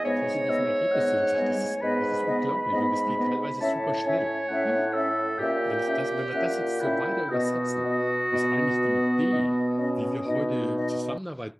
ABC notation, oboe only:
X:1
M:4/4
L:1/8
Q:1/4=66
K:Bmix
V:1 name="Oboe"
g e f g b4 | a g f e =g z f g | d6- d z |]